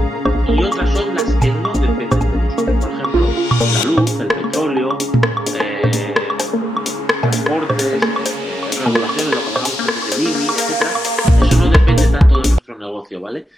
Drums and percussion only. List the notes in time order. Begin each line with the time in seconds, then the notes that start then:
0.25 low bongo, high woodblock
0.58 high woodblock
0.72 high woodblock, shaker
0.95 shaker
1.18 high woodblock, shaker
1.42 mid tom, high woodblock, shaker
1.65 high woodblock
1.74 shaker
2.11 mid tom, low bongo, high woodblock, shaker
2.21 high woodblock, shaker
2.58 high woodblock, shaker
2.68 low bongo
2.81 shaker
3.05 high woodblock
3.51 mid tom, high woodblock
3.60 shaker
3.98 mid tom, low bongo, high woodblock
4.07 open hi-hat
4.30 cross-stick
4.44 high woodblock
4.53 open hi-hat, low bongo
4.77 high woodblock
4.91 high woodblock
5.00 open hi-hat
5.14 mid tom
5.23 cross-stick
5.37 high woodblock
5.46 open hi-hat
5.60 cross-stick, high woodblock
5.84 mid tom, low bongo, high woodblock
5.93 open hi-hat
6.16 cross-stick
6.30 high woodblock
6.40 open hi-hat, low bongo, high woodblock
6.77 high woodblock
6.86 open hi-hat
7.09 cross-stick
7.23 mid tom, high woodblock
7.33 open hi-hat
7.46 cross-stick
7.70 mid tom, low bongo, high woodblock
7.79 open hi-hat
8.02 cross-stick, high woodblock
8.16 high woodblock
8.26 open hi-hat, low bongo
8.63 high woodblock
8.72 open hi-hat
8.86 mid tom, high woodblock
8.95 cross-stick
9.09 high woodblock
9.19 open hi-hat
9.32 cross-stick
9.56 mid tom, low bongo, high woodblock
9.65 open hi-hat, high woodblock
9.88 cross-stick
10.02 high woodblock
10.12 open hi-hat, low bongo
10.49 high woodblock
10.58 open hi-hat
10.81 cross-stick
10.95 mid tom, high woodblock
11.05 open hi-hat
11.19 cross-stick
11.28 kick, mid tom
11.42 low bongo, high woodblock
11.51 mid tom, open hi-hat
11.74 kick, cross-stick
11.88 mid tom, high woodblock
11.98 open hi-hat, low bongo
12.21 kick, high woodblock
12.35 high woodblock
12.44 open hi-hat